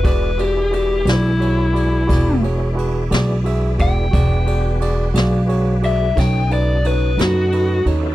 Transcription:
0.03 1.03 E1 loud
0.03 4.08 E3 medium
0.03 4.08 G#3 medium
0.03 4.08 B3 medium
0.03 4.08 D4 medium
0.03 0.29 F#4 medium
0.03 0.30 G#4 medium
0.03 0.39 B4 medium
0.03 0.30 D5 medium
0.03 kick loud
0.03 ride medium
0.38 0.64 F#4 medium
0.38 0.73 G4 medium
0.38 0.64 G#4 soft
0.38 0.65 D5 medium
0.38 ride medium
0.71 0.97 F#4 medium
0.71 1.07 G4 medium
0.71 0.98 G#4 medium
0.71 0.98 D5 medium
0.71 ride medium
1.05 2.04 B1 loud
1.05 1.32 F#4 medium
1.05 1.32 G#4 medium
1.05 1.33 D5 medium
1.05 snare loud
1.05 ride medium
1.10 2.40 E4 loud
1.40 1.66 F#4 medium
1.40 1.66 G#4 soft
1.40 1.66 C#5 medium
1.40 ride medium
1.73 2.00 F#4 medium
1.73 2.00 G#4 medium
1.73 2.00 D5 medium
1.73 ride medium
2.07 3.07 E1 medium
2.07 2.33 F#4 medium
2.07 2.34 G#4 medium
2.07 2.34 D5 medium
2.07 kick medium
2.07 ride medium
2.12 snare soft
2.42 2.68 F#4 medium
2.42 2.69 G#4 medium
2.42 2.69 C#5 medium
2.42 ride medium
2.75 3.02 F#4 medium
2.75 3.02 G#4 medium
2.75 3.02 B4 medium
2.75 ride medium
3.10 3.75 B1 loud
3.10 3.36 F#4 medium
3.10 3.37 G#4 medium
3.10 3.37 D5 medium
3.10 snare loud
3.10 ride medium
3.44 3.70 F#4 medium
3.44 3.70 G#4 medium
3.44 3.71 E5 medium
3.44 ride medium
3.78 4.11 E1 medium
3.78 4.04 F#4 medium
3.78 4.04 G#4 medium
3.78 4.05 D5 medium
3.78 5.15 G5 medium
3.78 kick medium
3.78 ride medium
4.11 5.11 E1 loud
4.11 6.15 F#3 medium
4.11 6.15 G#3 medium
4.11 6.15 B3 medium
4.11 6.15 D4 medium
4.11 4.38 F#4 medium
4.11 4.38 G#4 medium
4.11 4.39 D5 medium
4.11 kick loud
4.11 ride medium
4.46 4.72 F#4 medium
4.46 4.72 G#4 medium
4.46 4.73 D5 medium
4.46 ride medium
4.81 5.06 F#4 medium
4.81 5.07 G#4 medium
4.81 5.07 D5 medium
4.81 ride medium
5.14 6.12 B1 loud
5.14 5.40 F#4 medium
5.14 5.40 G#4 medium
5.14 5.41 D5 medium
5.14 5.80 F5 medium
5.14 snare loud
5.14 ride medium
5.48 5.74 F#4 medium
5.48 5.74 G#4 medium
5.48 5.74 C#5 medium
5.48 ride medium
5.82 6.08 F#4 medium
5.82 6.08 G#4 medium
5.82 6.09 D5 medium
5.82 6.17 E5 medium
5.82 ride medium
6.15 7.15 B1 loud
6.15 8.14 C#3 medium
6.15 8.14 F#3 medium
6.15 7.89 A3 medium
6.15 6.42 D#4 medium
6.15 8.14 D#4 medium
6.15 6.42 A4 soft
6.15 6.42 C#5 medium
6.15 kick medium
6.15 snare soft
6.15 ride medium
6.20 6.51 G5 medium
6.50 6.76 D#4 medium
6.50 6.76 A4 soft
6.50 6.77 B4 medium
6.50 6.85 D5 medium
6.50 ride medium
6.84 7.10 D#4 medium
6.84 7.10 A4 medium
6.84 7.18 B4 medium
6.84 7.11 C#5 medium
6.84 ride medium
7.17 7.82 F#2 medium
7.17 7.44 D#4 medium
7.17 7.85 F#4 loud
7.17 7.44 A4 soft
7.17 7.45 B4 medium
7.17 snare loud
7.17 ride medium
7.52 7.78 D#4 medium
7.52 7.78 A4 medium
7.52 7.79 B4 medium
7.52 ride medium
7.86 8.14 D#2 medium
7.86 8.11 D#4 medium
7.86 8.12 A4 medium
7.86 8.12 C#5 medium
7.86 ride medium
7.90 8.13 A3 medium
7.90 8.14 B3 medium
7.95 8.14 C4 medium
7.95 8.14 D4 medium
8.01 8.14 E4 medium
8.01 8.14 F4 medium
8.06 8.14 G4 medium
8.06 8.14 A4 medium

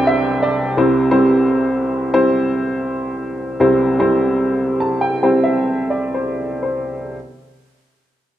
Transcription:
0.00 0.72 C2 medium
0.00 0.72 C3 medium
0.00 0.61 G3 medium
0.00 0.61 C4 medium
0.00 0.61 D4 medium
0.00 0.61 C5 medium
0.00 0.41 D5 medium
0.00 0.78 G5 medium
0.00 0.77 A5 medium
0.07 0.39 E5 medium
0.43 0.74 D5 medium
0.77 3.56 C2 medium
0.77 3.57 C3 medium
0.77 1.07 G3 medium
0.77 1.07 C4 medium
0.77 1.07 E4 medium
0.77 1.07 C5 medium
1.11 2.03 G3 medium
1.11 2.03 C4 medium
1.11 2.03 E4 medium
1.11 2.03 C5 medium
2.14 3.43 G3 medium
2.14 3.43 C4 medium
2.14 3.43 E4 medium
2.14 3.43 C5 medium
3.60 7.10 C2 medium
3.60 7.10 C3 medium
3.60 3.94 G3 medium
3.60 3.94 C4 medium
3.60 3.95 E4 medium
3.60 3.95 C5 medium
3.99 5.09 G3 medium
3.99 5.09 C4 medium
3.99 5.09 E4 medium
3.99 5.09 C5 medium
4.80 5.00 A5 medium
5.01 5.21 G5 medium
5.23 6.91 G3 medium
5.23 6.92 C4 medium
5.23 6.92 E4 medium
5.23 6.13 C5 medium
5.23 5.43 G5 soft
5.44 5.87 E5 medium
5.90 6.12 D5 soft
6.14 6.60 C5 soft
6.63 7.10 C5 soft

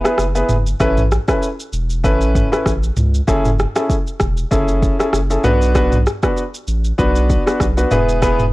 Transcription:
0.04 0.22 B3 medium
0.04 0.22 E4 medium
0.04 0.22 G#4 medium
0.04 0.22 B4 medium
0.04 cross-stick loud
0.04 shaker soft
0.18 0.43 F#1 medium
0.18 cross-stick medium
0.18 shaker medium
0.35 0.53 B3 medium
0.35 0.53 E4 medium
0.35 0.53 G#4 medium
0.35 0.53 B4 medium
0.35 shaker medium
0.49 0.74 F#1 loud
0.49 mid tom medium
0.49 shaker medium
0.67 shaker medium
0.80 1.19 A1 loud
0.80 1.00 C#4 medium
0.80 1.00 E4 medium
0.80 1.01 A4 medium
0.80 1.01 B4 loud
0.80 kick loud
0.80 cross-stick medium
0.80 shaker medium
0.97 mid tom medium
0.97 shaker soft
1.11 cross-stick medium
1.11 shaker soft
1.28 1.46 C#4 medium
1.28 1.46 E4 medium
1.28 1.46 A4 medium
1.28 1.46 B4 medium
1.28 kick medium
1.28 cross-stick loud
1.28 shaker medium
1.43 shaker medium
1.60 shaker medium
1.73 2.06 E1 loud
1.73 shaker medium
1.90 shaker soft
2.04 2.42 A1 loud
2.04 2.48 C#4 medium
2.04 2.48 E4 medium
2.04 2.48 A4 medium
2.04 2.48 B4 loud
2.04 kick loud
2.04 shaker medium
2.21 shaker soft
2.35 kick loud
2.35 mid tom medium
2.35 shaker medium
2.52 2.70 C#4 medium
2.52 2.70 E4 medium
2.52 2.70 A4 medium
2.52 2.70 B4 medium
2.52 cross-stick medium
2.52 shaker soft
2.66 2.91 A1 medium
2.66 kick medium
2.66 cross-stick medium
2.66 shaker medium
2.83 shaker medium
2.97 3.21 C#2 medium
2.97 mid tom loud
2.97 shaker medium
3.14 shaker medium
3.27 3.66 F#1 loud
3.27 3.48 C#4 medium
3.27 3.48 E4 medium
3.27 3.48 G#4 medium
3.27 3.48 A4 loud
3.27 kick loud
3.27 cross-stick medium
3.27 shaker medium
3.45 mid tom medium
3.45 shaker soft
3.59 cross-stick medium
3.59 shaker soft
3.75 3.93 C#4 medium
3.75 3.94 E4 medium
3.75 3.94 G#4 medium
3.75 3.94 A4 medium
3.75 cross-stick loud
3.75 shaker medium
3.90 kick loud
3.90 shaker medium
4.07 shaker soft
4.20 4.45 E1 medium
4.20 kick medium
4.20 cross-stick medium
4.20 shaker medium
4.37 shaker soft
4.51 4.90 F#1 loud
4.51 4.95 C#4 medium
4.51 4.95 E4 medium
4.51 4.95 G#4 medium
4.51 4.95 A4 medium
4.51 kick medium
4.51 shaker medium
4.68 shaker soft
4.83 kick loud
4.83 shaker medium
4.99 5.17 C#4 medium
4.99 5.17 E4 medium
4.99 5.17 G#4 medium
4.99 5.17 A4 medium
4.99 cross-stick medium
4.99 shaker soft
5.13 5.38 F#1 medium
5.13 cross-stick medium
5.13 shaker medium
5.30 5.48 C#4 medium
5.30 5.48 E4 medium
5.30 5.48 G#4 medium
5.30 5.48 A4 medium
5.30 shaker medium
5.44 6.07 B1 loud
5.44 5.73 B3 medium
5.44 5.73 D4 medium
5.44 5.73 F#4 medium
5.44 5.73 B4 loud
5.44 mid tom medium
5.44 shaker medium
5.62 shaker medium
5.75 5.95 B3 medium
5.75 5.95 D4 medium
5.75 5.95 F#4 medium
5.75 5.95 B4 loud
5.75 kick loud
5.75 cross-stick medium
5.75 shaker medium
5.92 mid tom medium
5.92 shaker soft
6.06 cross-stick medium
6.06 shaker soft
6.23 6.41 B3 medium
6.23 6.41 D4 medium
6.23 6.41 F#4 medium
6.23 6.41 B4 medium
6.23 kick loud
6.23 cross-stick loud
6.23 shaker medium
6.37 shaker medium
6.54 shaker soft
6.68 6.92 A1 medium
6.68 shaker medium
6.84 shaker soft
6.98 7.37 B1 loud
6.98 7.42 B3 medium
6.98 7.42 D4 medium
6.98 7.42 F#4 medium
6.98 7.42 B4 loud
6.98 kick loud
6.98 shaker medium
7.16 shaker soft
7.30 kick loud
7.30 shaker medium
7.46 7.64 B3 medium
7.46 7.65 D4 medium
7.46 7.65 F#4 medium
7.46 7.65 B4 medium
7.46 cross-stick medium
7.46 shaker medium
7.60 7.85 B1 medium
7.60 kick medium
7.60 cross-stick medium
7.60 shaker medium
7.77 7.89 B3 medium
7.77 7.95 D4 medium
7.77 7.96 F#4 medium
7.77 7.90 B4 medium
7.77 shaker medium
7.91 8.53 E1 loud
7.91 8.20 B3 medium
7.91 8.20 E4 medium
7.91 8.20 G#4 medium
7.91 8.20 B4 loud
7.91 mid tom medium
7.91 shaker medium
8.09 shaker medium
8.22 8.43 B3 loud
8.22 8.43 E4 medium
8.22 8.43 G#4 medium
8.22 8.43 B4 loud
8.22 kick loud
8.22 cross-stick medium
8.22 shaker medium
8.39 mid tom medium
8.39 shaker soft

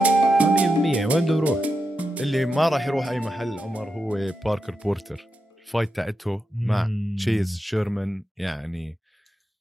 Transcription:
0.00 0.23 G3 medium
0.00 0.90 G5 medium
0.05 0.58 A4 medium
0.05 maracas medium
0.23 0.76 E5 medium
0.40 0.76 G3 medium
0.40 0.76 D4 medium
0.40 maracas medium
0.58 1.11 G4 medium
0.58 1.11 F5 medium
0.58 maracas medium
0.76 1.11 D4 medium
0.93 1.29 D4 medium
0.93 1.46 B4 medium
0.93 maracas medium
1.10 1.64 G4 medium
1.10 1.64 E5 medium
1.10 maracas medium
1.29 1.64 G4 medium
1.46 1.81 D4 medium
1.46 1.99 D5 medium
1.46 maracas medium
1.63 1.99 D4 medium
1.63 2.17 A4 medium
1.63 maracas medium
1.99 2.34 F3 medium
1.99 maracas medium
2.17 2.70 G4 medium
2.17 maracas medium
2.34 2.87 D5 medium
2.52 2.87 F3 medium
2.52 2.87 C4 medium
2.52 maracas medium
2.70 3.22 F4 medium
2.70 3.07 F5 medium
2.70 3.23 E6 medium
2.87 3.22 C4 medium
3.05 3.40 C4 medium
3.05 3.58 A4 medium
3.05 3.59 A5 loud
3.05 maracas medium
3.22 3.75 F4 medium
3.22 3.73 D5 medium
3.22 maracas medium
3.40 3.75 F4 medium
3.57 3.93 C4 medium
3.57 4.10 C5 medium
3.57 3.75 G5 medium
3.57 maracas medium
3.74 4.10 C4 medium
3.74 4.28 G4 medium
3.74 4.28 D5 medium
3.74 4.10 F5 medium
3.74 maracas medium
4.08 4.45 A3 medium
4.08 5.50 E5 medium
4.08 maracas medium
4.28 4.81 B4 medium
4.28 maracas medium
4.63 4.98 A3 medium
4.63 4.98 E4 medium
4.63 maracas medium
4.80 5.33 A4 medium
4.80 5.33 G5 medium
4.80 maracas medium
4.98 5.33 E4 medium
5.15 5.51 E4 medium
5.15 5.68 C5 medium
5.15 maracas medium
5.32 5.86 A4 medium
5.32 5.85 F5 medium
5.32 maracas medium
5.50 5.86 A4 medium
5.68 6.03 E4 medium
5.68 6.21 E5 medium
5.68 maracas medium
5.85 6.21 E4 medium
5.85 6.38 B4 medium
5.85 maracas medium

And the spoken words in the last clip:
100% وين بده يروح؟ اللي ما راح يروح أي محل عمر هو باركر بورتر. ال fight تاعته مع مم. تشيس شيرمان يعني